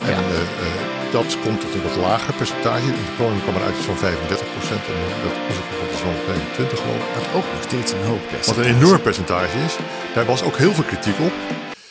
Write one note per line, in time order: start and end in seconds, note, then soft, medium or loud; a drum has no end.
0.00 0.12 A#1 loud
0.00 0.15 A#2 medium
0.00 0.15 D3 medium
0.00 0.35 D3 medium
0.00 0.14 F3 loud
0.00 0.16 A#3 medium
0.00 0.14 C4 medium
0.00 0.13 D4 loud
0.00 0.14 D4 medium
0.00 0.13 F4 medium
0.00 0.12 A#4 medium
0.00 0.76 A#4 medium
0.00 0.76 F5 medium
0.00 0.78 A#5 medium
0.00 0.76 D6 loud
0.14 0.35 E2 medium
0.14 0.34 F3 soft
0.14 0.36 A#3 medium
0.14 0.35 C4 soft
0.14 0.36 D4 medium
0.14 0.37 D4 medium
0.14 0.37 F4 medium
0.14 0.36 A#4 medium
0.14 0.73 A#4 medium
0.14 0.73 C5 medium
0.14 0.36 F5 medium
0.14 kick medium
0.14 tambourine medium
0.14 crash medium
0.18 0.73 D5 medium
0.35 0.56 D2 medium
0.35 0.78 A#2 medium
0.35 0.78 D3 medium
0.35 0.57 F3 medium
0.35 0.59 A#3 loud
0.35 0.58 C4 medium
0.35 0.58 D4 medium
0.35 0.56 F4 medium
0.35 0.57 A#4 medium
0.35 0.76 A#5 medium
0.35 snare loud
0.35 tambourine medium
0.35 crash medium
0.57 0.77 C2 medium
0.57 0.79 F3 medium
0.57 0.79 A#3 medium
0.57 0.79 C4 soft
0.57 0.80 D4 medium
0.57 0.78 D4 medium
0.57 0.78 F4 medium
0.57 0.80 A#4 medium
0.57 tambourine medium
0.57 crash medium
0.77 1.52 C2 medium
0.77 2.10 C3 medium
0.77 1.01 C3 medium
0.77 1.21 E3 medium
0.77 1.01 G3 medium
0.77 1.01 G3 loud
0.77 1.00 C4 loud
0.77 1.01 D4 medium
0.77 1.54 E4 medium
0.77 1.01 E4 medium
0.77 0.99 E4 loud
0.77 3.98 G4 medium
0.77 1.00 G4 medium
0.77 1.54 C5 medium
0.77 1.54 D5 medium
0.77 3.97 E5 medium
0.77 7.61 C6 medium
0.77 7.61 D6 medium
0.77 kick medium
0.77 crash medium
0.99 1.22 G3 medium
0.99 1.23 C4 medium
0.99 1.21 D4 soft
0.99 1.23 E4 medium
0.99 1.22 E4 medium
0.99 1.22 G4 medium
0.99 tambourine medium
0.99 crash medium
1.21 2.08 E3 medium
1.21 1.44 G3 medium
1.21 1.89 G3 medium
1.21 1.88 C4 medium
1.21 1.44 D4 medium
1.21 1.44 E4 medium
1.21 1.86 E4 medium
1.21 1.43 G4 medium
1.21 snare loud
1.21 tambourine medium
1.21 crash medium
1.43 1.64 D4 medium
1.43 1.64 E4 medium
1.43 1.64 G4 medium
1.43 tambourine soft
1.43 crash medium
1.65 1.83 C2 loud
1.65 1.87 C3 medium
1.65 1.87 G3 medium
1.65 1.87 D4 medium
1.65 1.87 E4 medium
1.65 1.86 G4 loud
1.65 kick loud
1.65 tambourine medium
1.65 crash medium
1.85 2.42 C2 medium
1.85 2.11 C4 medium
1.85 2.08 D4 soft
1.85 2.43 E4 medium
1.85 2.11 E4 medium
1.85 2.08 E4 medium
1.85 2.08 G4 medium
1.85 2.43 C5 medium
1.85 2.43 D5 medium
1.85 kick medium
1.85 tambourine medium
1.85 crash medium
1.90 2.09 G3 medium
2.07 2.49 C3 medium
2.07 2.50 E3 medium
2.07 2.30 G3 medium
2.07 2.31 G3 medium
2.07 2.31 C4 loud
2.07 2.29 D4 medium
2.07 2.29 E4 medium
2.07 2.28 G4 medium
2.07 snare loud
2.07 tambourine loud
2.07 crash medium
2.12 2.28 E4 loud
2.29 2.50 G3 medium
2.29 2.52 C4 medium
2.29 2.49 D4 soft
2.29 2.52 E4 medium
2.29 2.49 E4 medium
2.29 2.50 G4 medium
2.29 tambourine medium
2.29 crash medium
2.49 3.24 C2 medium
2.49 2.71 C3 medium
2.49 2.93 C3 medium
2.49 2.92 E3 loud
2.49 2.72 G3 medium
2.49 2.75 G3 medium
2.49 2.74 C4 loud
2.49 2.71 D4 medium
2.49 3.26 E4 medium
2.49 2.72 E4 medium
2.49 2.73 E4 loud
2.49 2.71 G4 medium
2.49 3.26 C5 medium
2.49 3.26 D5 medium
2.49 kick loud
2.49 crash medium
2.72 2.96 C4 medium
2.72 2.93 D4 medium
2.72 2.94 E4 medium
2.72 2.95 E4 medium
2.72 2.94 G4 medium
2.72 tambourine medium
2.72 crash medium
2.76 2.94 G3 medium
2.93 3.80 E3 medium
2.93 3.15 G3 medium
2.93 3.59 G3 medium
2.93 3.58 C4 medium
2.93 3.16 D4 medium
2.93 3.14 E4 medium
2.93 3.56 E4 medium
2.93 3.13 G4 medium
2.93 snare loud
2.93 tambourine loud
2.93 crash medium
3.14 3.37 D4 soft
3.14 3.37 E4 soft
3.14 3.36 G4 medium
3.14 tambourine soft
3.14 crash medium
3.36 3.55 C2 loud
3.36 3.58 C3 medium
3.36 3.58 G3 medium
3.36 3.58 D4 medium
3.36 3.57 E4 loud
3.36 3.56 G4 loud
3.36 kick loud
3.36 tambourine medium
3.36 crash medium
3.56 3.94 C2 medium
3.56 3.80 G3 medium
3.56 3.82 C4 medium
3.56 3.78 D4 soft
3.56 3.81 E4 medium
3.56 4.01 E4 medium
3.56 3.79 E4 medium
3.56 3.79 G4 medium
3.56 4.01 C5 medium
3.56 4.01 E5 medium
3.56 kick medium
3.56 tambourine medium
3.56 crash medium
3.79 4.00 C3 medium
3.79 4.00 E3 loud
3.79 4.01 G3 medium
3.79 4.01 G3 loud
3.79 4.00 C4 medium
3.79 4.01 D4 medium
3.79 4.01 E4 medium
3.79 4.01 G4 medium
3.79 snare loud
3.79 tambourine loud
3.79 crash medium
4.00 4.74 A#1 loud
4.00 4.21 A#2 medium
4.00 4.21 D3 medium
4.00 4.22 F3 medium
4.00 4.22 A#3 medium
4.00 4.22 C4 medium
4.00 4.23 D4 medium
4.00 4.23 F4 medium
4.00 7.62 A#4 medium
4.00 4.77 A#4 medium
4.00 4.23 A#4 medium
4.00 4.77 C5 medium
4.00 4.77 D5 loud
4.00 7.61 F5 medium
4.00 kick loud
4.00 tambourine medium
4.00 crash loud
4.21 5.50 A#2 medium
4.21 4.44 A#2 medium
4.21 4.64 D3 medium
4.21 4.44 D3 medium
4.21 4.44 F3 medium
4.21 4.46 A#3 loud
4.21 4.44 C4 medium
4.21 4.44 D4 loud
4.21 4.44 D4 medium
4.21 4.43 F4 loud
4.21 4.43 A#4 medium
4.21 crash medium
4.42 4.64 F3 soft
4.42 4.66 A#3 medium
4.42 4.65 C4 medium
4.42 4.67 D4 medium
4.42 4.65 D4 medium
4.42 4.68 F4 medium
4.42 4.66 A#4 medium
4.42 tambourine medium
4.42 crash medium
4.63 5.50 D3 medium
4.63 4.87 F3 medium
4.63 5.31 A#3 medium
4.63 4.87 C4 medium
4.63 4.87 D4 medium
4.63 snare loud
4.63 tambourine medium
4.63 crash medium
4.67 5.29 D4 medium
4.67 5.29 F4 medium
4.67 4.85 A#4 medium
4.85 5.07 C4 medium
4.85 5.08 D4 medium
4.85 5.08 A#4 medium
4.85 tambourine soft
4.85 crash medium
4.89 5.08 F3 soft
4.97 snare soft
5.07 5.26 A#1 loud
5.07 5.30 A#2 medium
5.07 5.30 D3 medium
5.07 5.29 F3 medium
5.07 5.28 C4 loud
5.07 5.28 D4 loud
5.07 5.27 A#4 medium
5.07 kick loud
5.07 tambourine medium
5.07 crash medium
5.28 5.84 A#1 medium
5.28 5.51 F3 soft
5.28 5.51 A#3 medium
5.28 5.51 C4 medium
5.28 5.51 D4 medium
5.28 5.52 F4 medium
5.28 5.50 A#4 medium
5.28 5.86 A#4 medium
5.28 5.87 C5 medium
5.28 5.86 D5 medium
5.28 kick medium
5.28 crash medium
5.50 5.92 A#2 medium
5.50 5.93 D3 medium
5.50 5.72 F3 medium
5.50 5.73 A#3 loud
5.50 5.71 C4 medium
5.50 5.73 D4 loud
5.50 5.71 D4 medium
5.50 5.71 F4 medium
5.50 5.71 A#4 medium
5.50 snare loud
5.50 tambourine loud
5.50 crash medium
5.71 5.93 F3 soft
5.71 5.93 A#3 medium
5.71 5.93 C4 medium
5.71 5.93 D4 medium
5.71 5.94 D4 medium
5.71 5.94 F4 medium
5.71 5.93 A#4 medium
5.71 tambourine medium
5.71 crash medium
5.93 6.67 A#1 loud
5.93 6.36 A#2 medium
5.93 6.15 A#2 medium
5.93 6.15 D3 medium
5.93 6.36 D3 loud
5.93 6.15 F3 medium
5.93 6.16 A#3 medium
5.93 6.14 C4 medium
5.93 6.13 D4 medium
5.93 6.16 D4 loud
5.93 6.14 F4 loud
5.93 6.69 A#4 medium
5.93 6.13 A#4 medium
5.93 6.69 C5 medium
5.93 6.70 D5 medium
5.93 kick loud
5.93 tambourine soft
5.93 crash medium
6.14 6.34 F3 medium
6.14 6.37 A#3 medium
6.14 6.35 C4 medium
6.14 6.35 D4 medium
6.14 6.38 D4 medium
6.14 6.39 F4 medium
6.14 6.36 A#4 medium
6.14 tambourine medium
6.14 crash medium
6.36 7.21 D3 medium
6.36 6.58 F3 medium
6.36 7.01 A#3 medium
6.36 6.58 C4 medium
6.36 6.58 D4 medium
6.36 7.00 D4 medium
6.36 6.57 A#4 medium
6.36 snare loud
6.36 tambourine loud
6.36 crash medium
6.40 6.99 F4 medium
6.57 6.76 F3 medium
6.57 6.78 C4 medium
6.57 6.78 D4 medium
6.57 6.78 A#4 medium
6.57 tambourine soft
6.57 crash medium
6.69 snare soft
6.78 6.98 A#1 medium
6.78 7.00 A#2 medium
6.78 7.00 D3 medium
6.78 7.00 F3 medium
6.78 7.01 C4 medium
6.78 7.00 D4 medium
6.78 6.99 A#4 loud
6.78 kick loud
6.78 tambourine medium
6.78 crash medium
7.00 7.19 A#1 loud
7.00 7.21 F3 medium
7.00 7.21 A#3 medium
7.00 7.22 C4 medium
7.00 7.23 D4 medium
7.00 7.22 D4 medium
7.00 7.22 F4 medium
7.00 7.22 A#4 medium
7.00 7.58 A#4 medium
7.00 7.57 C5 medium
7.00 7.58 D5 medium
7.00 7.21 A5 medium
7.00 kick medium
7.00 tambourine medium
7.00 crash medium
7.11 snare soft
7.21 7.42 C2 medium
7.21 7.64 A#2 medium
7.21 7.64 D3 medium
7.21 7.44 F3 medium
7.21 7.45 A#3 medium
7.21 7.44 C4 medium
7.21 7.44 D4 medium
7.21 7.45 D4 medium
7.21 7.42 F4 loud
7.21 7.44 A#4 medium
7.21 7.63 G5 medium
7.21 snare medium
7.21 tambourine loud
7.42 7.63 A#1 medium
7.42 7.65 D4 medium
7.42 7.66 D4 medium
7.42 7.64 F4 medium
7.42 7.66 A#4 medium
7.42 mid tom loud
7.42 tambourine medium
7.46 7.67 F3 soft
7.46 7.65 A#3 medium
7.46 7.67 C4 medium
7.53 floor tom medium
7.63 7.83 A#1 medium
7.63 8.28 A#2 medium
7.63 7.88 A#2 medium
7.63 8.29 D3 medium
7.63 7.88 D3 medium
7.63 8.29 A#3 medium
7.63 8.28 D4 medium
7.63 kick medium
7.63 crash medium
7.68 7.88 F3 medium
7.68 7.87 A#3 medium
7.68 7.87 D4 medium
7.68 8.29 F4 loud
7.68 7.86 A#4 medium
7.85 8.07 A#3 soft
7.85 8.08 D4 medium
7.85 8.08 A#4 medium
7.85 ride medium
7.89 8.07 F3 soft
8.07 8.30 F3 medium
8.07 8.30 A#3 medium
8.07 8.29 D4 medium
8.07 8.28 A#4 medium
8.07 snare loud
8.07 ride medium
8.29 9.36 A#2 medium
8.29 9.37 D3 medium
8.29 8.48 F3 soft
8.29 9.36 A#3 medium
8.29 8.49 A#3 soft
8.29 9.36 D4 medium
8.29 8.50 D4 medium
8.29 9.36 F4 medium
8.29 8.50 A#4 medium
8.29 ride medium
8.49 8.69 A#1 loud
8.49 8.72 A#2 medium
8.49 8.72 D3 medium
8.49 8.72 F3 medium
8.49 8.72 A#3 medium
8.49 8.71 D4 medium
8.49 8.71 A#4 medium
8.49 kick loud
8.49 ride medium
8.72 9.27 A#1 medium
8.72 8.93 F3 soft
8.72 8.93 A#3 soft
8.72 8.94 D4 medium
8.72 8.94 A#4 medium
8.72 kick medium
8.72 ride medium
8.93 9.16 F3 medium
8.93 9.16 A#3 medium
8.93 9.16 D4 medium
8.93 9.15 A#4 medium
8.93 snare loud
8.93 ride medium
9.15 9.37 F3 soft
9.15 9.38 A#3 soft
9.15 9.38 D4 medium
9.15 9.37 A#4 medium
9.15 ride medium
9.36 9.55 F1 medium
9.36 10.00 F2 medium
9.36 10.00 C3 medium
9.36 10.00 F3 medium
9.36 9.59 F3 medium
9.36 10.00 A3 medium
9.36 10.00 C4 medium
9.36 9.60 C4 medium
9.36 9.99 F4 medium
9.36 9.58 F4 medium
9.36 9.58 A4 medium
9.36 kick medium
9.36 ride medium
9.58 9.79 C4 soft
9.58 9.80 F4 medium
9.58 9.79 A4 medium
9.58 ride medium
9.79 10.01 F3 medium
9.79 10.02 C4 medium
9.79 10.02 F4 medium
9.79 10.01 A4 medium
9.79 snare loud
9.79 ride medium
10.00 11.06 F2 medium
10.00 11.06 C3 medium
10.00 11.07 F3 medium
10.00 11.07 A3 medium
10.00 11.07 C4 medium
10.00 10.22 C4 medium
10.00 11.07 F4 medium
10.00 10.23 F4 medium
10.00 10.22 A4 medium
10.00 ride medium
10.22 10.40 F1 medium
10.22 10.44 F3 medium
10.22 10.44 C4 medium
10.22 10.44 F4 medium
10.22 10.43 A4 medium
10.22 kick loud
10.22 ride medium
10.34 snare soft
10.43 10.99 F1 medium
10.43 10.64 C4 soft
10.43 10.65 F4 soft
10.43 10.65 A4 medium
10.43 kick medium
10.43 ride medium
10.65 10.87 F3 medium
10.65 10.85 C4 medium
10.65 10.85 F4 medium
10.65 10.83 A4 medium
10.65 snare loud
10.65 ride medium
10.84 11.07 C4 soft
10.84 11.07 F4 medium
10.84 11.07 A4 medium
10.84 ride medium
11.06 11.26 G1 medium
11.06 11.29 G2 medium
11.06 11.70 G2 medium
11.06 11.29 D3 medium
11.06 11.71 D3 medium
11.06 11.28 G3 medium
11.06 11.73 G3 medium
11.06 11.28 B3 medium
11.06 11.71 B3 medium
11.06 11.27 D4 medium
11.06 11.71 D4 medium
11.06 11.72 G4 loud
11.06 11.26 B4 medium
11.06 kick medium
11.06 ride medium
11.27 11.48 G3 soft
11.27 11.48 B3 soft
11.27 11.50 D4 medium
11.27 11.50 B4 medium
11.27 ride medium
11.50 11.72 G3 medium
11.50 11.71 B3 medium
11.50 11.70 D4 medium
11.50 11.69 B4 medium
11.50 snare loud
11.50 ride medium
11.70 11.74 B4 medium